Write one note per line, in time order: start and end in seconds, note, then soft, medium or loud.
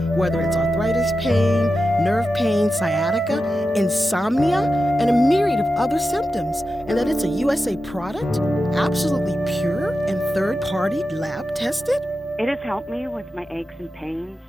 0.00 1.34 E2 soft
0.00 0.70 A3 soft
0.00 0.18 D4 soft
0.09 0.32 D5 medium
0.30 1.34 G3 soft
0.30 3.30 B3 soft
0.30 2.95 E4 soft
0.30 0.80 E5 medium
0.81 1.20 E5 medium
1.24 1.31 E5 medium
1.29 4.41 G2 soft
1.29 1.78 D5 medium
1.76 2.27 F5 medium
2.25 2.79 D5 medium
2.77 3.30 E5 medium
3.28 6.62 A3 soft
3.28 6.41 B3 soft
3.28 5.66 G4 soft
3.28 4.07 D5 medium
4.35 8.20 D2 soft
4.35 6.82 F5 medium
6.87 8.42 A3 soft
6.87 8.48 D4 soft
6.87 9.40 F4 soft
8.21 13.03 D2 soft
8.28 13.11 A2 soft
8.35 13.18 F3 soft
8.35 13.19 D5 medium
8.42 13.25 A3 soft
8.49 13.31 D4 soft
8.56 13.38 A4 soft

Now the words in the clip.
whether it's arthritis pain, nerve pain, sciatica, insomnia, and a myriad of other symptoms, and that it's a USA product, absolutely pure and third party lab tested? It has helped me with my aches and pains,